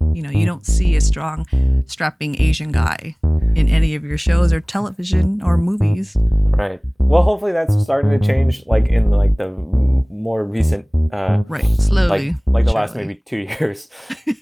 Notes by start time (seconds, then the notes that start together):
0.01 D#2
0.34 G#2
0.68 A1
0.84 G#1
1.37 C2
1.52 C2
2.39 B1
2.74 D#2
3.23 D#2
3.41 A1
3.57 G#1
4.10 C2
4.26 C2
5.13 D#2
5.46 D#2
5.80 G#2
6.15 A1
6.31 G#1
6.83 C2
7.00 C2
7.68 G#2
8.03 G#2
8.21 G#2
8.37 D#2
8.71 A#1
8.89 A1
9.05 G#1
9.57 C2
9.73 C2
10.60 D#2
10.94 D#2
11.28 G#2
11.62 A1
11.78 G#1
12.31 C2
12.47 C2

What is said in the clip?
You know, you don't see a strong, strapping Asian guy in any of your shows or television or movies. Right. Well, hopefully that's starting to change, like in like the more recent, uh, Right, slowly. like the last maybe two years,